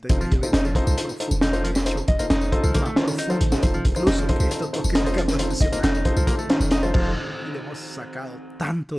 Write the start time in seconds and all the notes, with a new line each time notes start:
0.09 F1 C4 D#4 F4 A4 C5, kick, closed hi-hat, tambourine
0.21 F3, tambourine
0.32 F1, kick, closed hi-hat
0.43 D#4 F4 A4 C5, tambourine
0.53 F1 D#4, snare, closed hi-hat, tambourine
0.65 F3, tambourine
0.75 D#4 F4 A4 C5, kick, closed hi-hat
0.87 C2, tambourine
0.98 D#4 F4 A4 C5, closed hi-hat, tambourine
1.09 tambourine
1.20 D#4 F4 A4 C5, closed hi-hat
1.31 F1, tambourine
1.41 D#4, snare, closed hi-hat, tambourine
1.53 D#4 F4 A4 C5, closed hi-hat, tambourine
1.64 F3, closed hi-hat
1.75 snare, tambourine
1.86 D#4 F4 A4 C5, closed hi-hat, tambourine
1.97 tambourine
2.08 F1 D#5, kick, closed hi-hat
2.19 F1 A#3 D#4 F4 A4 C5 D#5, closed hi-hat, tambourine
2.30 F1 D#4, snare, closed hi-hat, tambourine
2.41 tambourine
2.52 D#4 F4 A4 C5, kick, closed hi-hat
2.63 C2 F3 A4, tambourine
2.74 A#3 D#4 F4 A4 C5, kick, closed hi-hat, tambourine
2.86 A3, tambourine
2.96 D#3 D#4 F4 A4 C5, snare, closed hi-hat
3.08 tambourine
3.18 D#4, closed hi-hat, tambourine
3.30 F3 D#4 F4 A4 C5, tambourine
3.41 A1, closed hi-hat
3.52 snare, tambourine
3.63 F1 D#4 F4 A4 C5, kick, closed hi-hat, tambourine
3.74 F3, tambourine
3.85 F1, kick, closed hi-hat
3.96 D#4 F4 A4 C5, tambourine
4.07 F1 D#4, snare, closed hi-hat, tambourine
4.18 F3, tambourine
4.29 D#4 F4 A4 C5, kick, closed hi-hat
4.40 C2, tambourine
4.51 D#4 F4 A4 C5, closed hi-hat, tambourine
4.62 tambourine
4.73 D#4 F4 A4 C5, closed hi-hat
4.84 F1, tambourine
4.95 D#4, snare, closed hi-hat, tambourine
5.06 D#4 F4 A4 C5, closed hi-hat, tambourine
5.17 F3, closed hi-hat
5.28 snare, tambourine
5.39 D#4 F4 A4 C5, closed hi-hat, tambourine
5.50 tambourine
5.61 F1 D#5, kick, closed hi-hat
5.72 F1 A#3 D#4 F4 A4 C5 D#5, closed hi-hat, tambourine
5.83 F1 D#4, snare, closed hi-hat, tambourine
5.95 tambourine
6.05 D#4 F4 A4 C5, kick, closed hi-hat
6.17 C2 F3, tambourine
6.27 A#3 D#4 F4 A4 C5, kick, closed hi-hat, tambourine
6.39 A3, tambourine
6.50 D#3 D#4 F4 A4 C5, snare, closed hi-hat
6.60 F1, tambourine
6.71 D#4, snare, closed hi-hat, tambourine
6.83 F3 D#4 F4 A4 C5, tambourine
6.94 F1 F3 D#4 F4 A4 C5, kick, crash